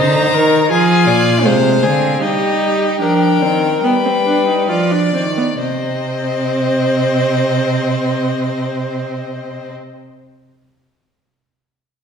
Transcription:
Already playing: cello D3, viola D#4
0.00 violin C5 A#5
0.34 cello D#3, violin A#4
0.70 cello F3, viola F4, violin G#4 G#5
1.07 cello A#2, violin D5
1.45 cello C3, viola G#3, violin C5 F5
1.83 cello D3, viola C4, violin G#4
2.21 cello G3, viola D#4, violin G4 D#5
3.01 cello F3, viola D4, violin A#4 G5
3.41 cello D#3, viola C4
3.83 cello G3, viola B3, violin B4 G5
4.05 viola C4
4.26 viola D4
4.48 viola D#4
4.69 cello F3, viola F4, violin D5
4.92 viola D4
5.14 cello D#3, viola C4
5.37 viola B3
5.60 cello C3, viola C4, violin C5 D#5

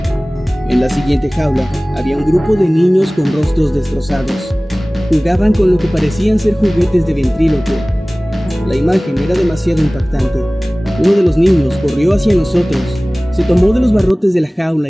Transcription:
Already playing: detuned saw bass E1, string machine G#3 E4 F#4 E5, reed electric piano C#4 E4 F#4 G#4, soft synth lead E5
0.00 reed electric piano D3 C#4
0.04 reed electric piano E4 F#4, kick, closed hi-hat
0.10 reed electric piano G#4
0.47 soft synth lead F#5, kick, closed hi-hat
0.71 snare
0.89 snare, closed hi-hat
1.12 kick
1.31 detuned saw bass F#1, soft synth lead G#5, closed hi-hat
1.56 snare
1.71 reed electric piano D3 C#4 E4 F#4, soft synth lead G#5, closed hi-hat
1.76 reed electric piano G#4
1.97 closed hi-hat
2.14 detuned saw bass D1, reed electric piano D3 C#4 E4 F#4
2.19 reed electric piano G#4
2.34 reed electric piano D3 C#4
2.39 reed electric piano E4 F#4
2.44 reed electric piano G#4
3.02 snare
3.25 snare
3.38 reed electric piano F#3 E4
3.43 detuned saw bass F#1, string machine A3 E4 B4 G#5, reed electric piano G#4 A4, soft synth lead B4, kick, closed hi-hat
3.48 reed electric piano B4
3.85 closed hi-hat
4.08 soft synth lead C#5, snare
4.28 snare, closed hi-hat
4.50 kick
4.70 detuned saw bass A1, soft synth lead C#5, snare, closed hi-hat
4.95 snare
5.12 closed hi-hat
5.34 soft synth lead B4, kick
5.50 reed electric piano F#3 E4
5.55 detuned saw bass G#1, reed electric piano G#4 A4, kick, closed hi-hat
5.59 reed electric piano B4
5.79 snare
5.97 snare, closed hi-hat
6.20 closed hi-hat
6.39 soft synth lead C#5, closed hi-hat
6.64 snare
6.77 reed electric piano F#3 E4, string machine C#5
6.81 reed electric piano G#4 A4, kick, closed hi-hat
6.87 reed electric piano B4
7.24 soft synth lead E5, kick, closed hi-hat
7.48 snare
7.66 snare, closed hi-hat
7.89 kick
8.08 detuned saw bass A1, soft synth lead E5, closed hi-hat
8.33 snare
8.46 reed electric piano F#3 E4
8.50 reed electric piano G#4 A4, soft synth lead B4, closed hi-hat
8.56 reed electric piano B4
8.73 closed hi-hat
8.92 snare, closed hi-hat
9.16 detuned saw bass A1, snare
9.34 snare, closed hi-hat
9.77 snare, closed hi-hat
10.00 detuned saw bass E1, kick
10.15 reed electric piano A3 F#4, string machine C#4 F#4
10.19 detuned saw bass A1, string machine A3 B4, reed electric piano B4, soft synth lead C#5, kick, closed hi-hat
10.25 reed electric piano C#5
10.62 closed hi-hat
10.84 soft synth lead E5, snare
11.04 snare, closed hi-hat
11.27 kick
11.46 detuned saw bass C#2, soft synth lead C#5, snare, closed hi-hat
11.71 snare
11.88 closed hi-hat
12.11 soft synth lead C#5, kick
12.26 reed electric piano A3 F#4, kick, closed hi-hat
12.30 detuned saw bass B1, reed electric piano B4
12.36 reed electric piano C#5
12.55 snare
12.73 snare, closed hi-hat
12.95 closed hi-hat
13.15 soft synth lead E5, closed hi-hat
13.39 snare
13.53 reed electric piano A3 F#4
13.57 reed electric piano B4, kick, closed hi-hat
13.63 reed electric piano C#5
13.99 soft synth lead C#5, kick, closed hi-hat

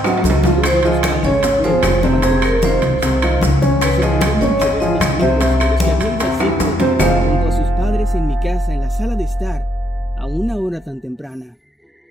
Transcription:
Already playing: upright bass G#2, tenor saxophone C4, vibraphone D#5
0.04 grand piano F#3 F#4, high bongo, high conga, high timbale, claves, maracas
0.18 low timbale
0.24 upright bass C#2, high bongo, high conga, maracas
0.30 low timbale
0.43 grand piano F3 F4, low bongo, high conga, low timbale, maracas
0.63 vibraphone C5, high bongo, high conga, high timbale, claves, maracas
0.83 grand piano F3 F4 G#4, vibraphone D#5, high conga, high timbale, maracas
1.03 high bongo, high conga, high timbale, claves, maracas
1.23 upright bass G#1, grand piano C#3 C#4 C#5, vibraphone C#5, high conga, maracas
1.43 high bongo, high conga, high timbale, maracas
1.64 grand piano F3 F4 G#4, vibraphone C5, high conga, maracas
1.83 upright bass F1, high bongo, low bongo, high conga, high timbale, low timbale, claves, maracas
2.03 grand piano C3 C4 C5, high conga, maracas
2.22 grand piano C3 C4 C5, vibraphone G#4, high bongo, high conga, high timbale, maracas
2.42 vibraphone A#4, high bongo, high conga, high timbale, claves, maracas
2.62 grand piano D#3 D#4 F4, vibraphone C5, high bongo, high conga, maracas
2.82 upright bass C2, high bongo, high conga, high timbale, maracas
3.02 grand piano C3 C4 C5, high bongo, high conga, high timbale, maracas
3.22 grand piano D#3 D#4 F4, high bongo, high conga, high timbale, claves, maracas
3.41 upright bass C#2, high bongo, low bongo, high conga, maracas
3.62 grand piano C#3 C#4 C#5, high conga, maracas
3.81 vibraphone B4, high bongo, high conga, high timbale, claves, maracas
4.02 grand piano F3 F4 G#4, vibraphone D#5, high conga, high timbale, maracas
4.21 high bongo, high conga, high timbale, claves, maracas
4.41 upright bass G#1, grand piano C#3 C#4 C#5, vibraphone C#5, high conga, maracas
4.61 vibraphone D#5, high bongo, high conga, high timbale, maracas
4.80 grand piano F3 F4 G#4, vibraphone D#5, high conga, maracas
5.00 upright bass C2, high bongo, low bongo, high conga, high timbale, claves, maracas
5.20 grand piano C3 C4 C5, vibraphone E5, high conga, maracas
5.40 grand piano C3 C4 C5, high bongo, high conga, high timbale, maracas
5.60 high bongo, high conga, high timbale, claves, maracas
5.80 grand piano E3 E4 G4, high bongo, high conga, maracas
6.00 upright bass E2, high bongo, high conga, high timbale, maracas
6.20 grand piano C3 C4 C5, high bongo, high conga, high timbale, maracas
6.40 grand piano E3 E4 G4, high bongo, high conga, high timbale, claves, maracas
6.60 upright bass F2, high bongo, low bongo, high conga, high timbale, maracas
6.80 grand piano C3 C4 C5, high bongo, high conga, low timbale, maracas
6.99 upright bass F1, grand piano F3 C4 D#4 F4 G#4 C5, vibraphone F5, low bongo, low conga, low timbale, claves, maracas

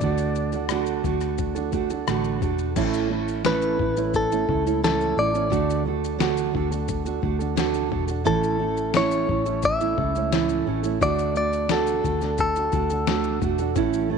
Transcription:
Already playing: clean electric guitar D5
0.01 fingered electric bass D2, steel-string acoustic guitar D3 A3 D4 F#4 A4, kick, shaker
0.18 shaker
0.35 shaker
0.52 steel-string acoustic guitar D4 F#4 A4, shaker
0.69 steel-string acoustic guitar D3 A3 D4 F#4 A4, cross-stick, shaker
0.86 shaker
1.04 fingered electric bass D2, steel-string acoustic guitar A3 D4 F#4 A4, kick, shaker
1.21 cross-stick, shaker
1.38 kick, shaker
1.55 steel-string acoustic guitar D4 F#4 A4, shaker
1.72 steel-string acoustic guitar A3 D4 F#4 A4, kick, shaker
1.90 steel-string acoustic guitar D4 F#4 A4, shaker
2.07 fingered electric bass A1, steel-string acoustic guitar D3 A3 D4 F#4 A4, cross-stick, shaker
2.24 shaker
2.41 fingered electric bass E1, steel-string acoustic guitar A3 D4 F#4 A4, kick, shaker
2.58 shaker
2.76 fingered electric bass A1, steel-string acoustic guitar A2 E3 A3 C#4 E4 A4, kick, crash, shaker
2.94 shaker
3.09 steel-string acoustic guitar A3 C#4 E4 A4
3.28 shaker
3.44 steel-string acoustic guitar A2 E3 A3 C#4 E4 A4, clean electric guitar B4, snare, shaker
3.62 shaker
3.79 fingered electric bass A1, steel-string acoustic guitar A3 C#4 E4 A4, kick
3.96 steel-string acoustic guitar A3 C#4 E4 A4, shaker
4.14 clean electric guitar A4, kick, shaker
4.30 steel-string acoustic guitar A3 C#4 E4 A4, shaker
4.47 fingered electric bass C#2, steel-string acoustic guitar A3 C#4 E4 A4, kick
4.65 steel-string acoustic guitar A3 C#4 E4 A4, shaker
4.83 steel-string acoustic guitar A2 E3 A3 C#4 E4 A4, clean electric guitar A4, snare, shaker
5.01 shaker
5.17 fingered electric bass A1, steel-string acoustic guitar A3 C#4 E4 A4, clean electric guitar D5
5.34 steel-string acoustic guitar A3 C#4 E4 A4, shaker
5.50 fingered electric bass D2, steel-string acoustic guitar D3 A3 D4 F#4 A4, kick, shaker
5.70 shaker
5.85 steel-string acoustic guitar A3 D4 F#4 A4
6.04 shaker
6.19 steel-string acoustic guitar D3 A3 D4 F#4 A4, snare, shaker
6.37 shaker
6.53 fingered electric bass D2, steel-string acoustic guitar A3 D4 F#4 A4, kick
6.71 steel-string acoustic guitar D4 F#4 A4, shaker
6.88 kick, shaker
7.05 steel-string acoustic guitar D4 F#4 A4, shaker
7.22 fingered electric bass D2, steel-string acoustic guitar A3 D4 F#4 A4, kick
7.39 steel-string acoustic guitar D4 F#4 A4, shaker
7.56 steel-string acoustic guitar D3 A3 D4 F#4 A4, snare, shaker
7.74 shaker
7.90 fingered electric bass E1, steel-string acoustic guitar A3 D4 F#4 A4, kick
8.07 steel-string acoustic guitar D4 F#4 A4, shaker
8.24 fingered electric bass A1, steel-string acoustic guitar A2 E3 A3 C#4 E4 A4, clean electric guitar A4, kick, shaker
8.44 shaker
8.59 steel-string acoustic guitar A3 C#4 E4 A4
8.77 shaker
8.94 steel-string acoustic guitar A2 E3 A3 C#4 E4 A4, clean electric guitar C#5, snare, shaker
9.11 shaker
9.29 fingered electric bass A1, steel-string acoustic guitar A3 C#4 E4 A4, kick
9.46 steel-string acoustic guitar A3 C#4 E4 A4, shaker
9.63 clean electric guitar E5, kick, shaker
9.80 steel-string acoustic guitar A3 C#4 E4 A4, shaker
9.96 fingered electric bass C#2, steel-string acoustic guitar A3 C#4 E4 A4, kick
10.15 steel-string acoustic guitar A3 C#4 E4 A4, shaker
10.32 steel-string acoustic guitar A2 E3 A3 C#4 E4 A4, snare, shaker
10.49 shaker
10.67 fingered electric bass A1, steel-string acoustic guitar A3 C#4 E4 A4
10.83 steel-string acoustic guitar A3 C#4 E4 A4, shaker
11.00 fingered electric bass D2, steel-string acoustic guitar D3 A3 D4 F#4 A4, clean electric guitar D5, kick, shaker
11.19 shaker
11.34 steel-string acoustic guitar A3 D4 F#4 A4, clean electric guitar D5, shaker
11.53 shaker
11.69 steel-string acoustic guitar D3 A3 D4 F#4 A4, clean electric guitar A4, snare, shaker
11.87 shaker
12.03 fingered electric bass D2, steel-string acoustic guitar A3 D4 F#4 A4, kick, shaker
12.21 steel-string acoustic guitar D4 F#4 A4, snare, shaker
12.38 clean electric guitar A4, kick, shaker
12.56 steel-string acoustic guitar D4 F#4 A4, shaker
12.72 fingered electric bass D2, steel-string acoustic guitar A3 D4 F#4 A4, kick, shaker
12.90 steel-string acoustic guitar D4 F#4 A4, shaker
13.07 steel-string acoustic guitar D3 A3 D4 F#4 A4, snare, shaker
13.24 shaker
13.41 fingered electric bass E1, steel-string acoustic guitar A3 D4 F#4 A4, kick, shaker
13.58 steel-string acoustic guitar D4 F#4 A4, shaker
13.75 fingered electric bass A1, steel-string acoustic guitar A2 E3 A3 C#4 E4 A4, kick, shaker
13.93 shaker
14.10 steel-string acoustic guitar A3 C#4 E4 A4

